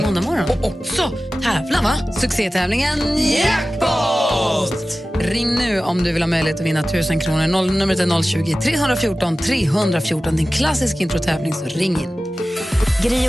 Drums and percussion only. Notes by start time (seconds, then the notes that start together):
0.05 cajon bass, cajon slap
0.47 cajon slap, clap
0.90 clap
1.32 cajon slap, clap
1.74 cajon bass, cajon slap
1.96 cajon slap
2.16 cajon slap, clap
2.58 clap
2.81 cajon slap
3.01 cajon slap, clap
3.44 cajon bass
3.87 cajon slap, clap
4.29 clap
4.51 cajon slap
4.72 cajon slap, clap
5.15 cajon bass, cajon slap
5.57 cajon slap, clap
5.99 clap
6.42 cajon slap, clap
7.26 clap
7.69 clap
8.11 clap
8.97 clap
9.39 clap
9.82 clap
10.67 clap
11.10 clap
11.52 clap
12.38 clap
12.80 clap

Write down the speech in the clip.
måndag morgon. Och också tävla, va? Succétävlingen Jackpot! Ring nu om du vill ha möjlighet att vinna 1000 kronor. Noll, numret är 020 314 314. Det är en klassisk introtävling, så ring in. Gri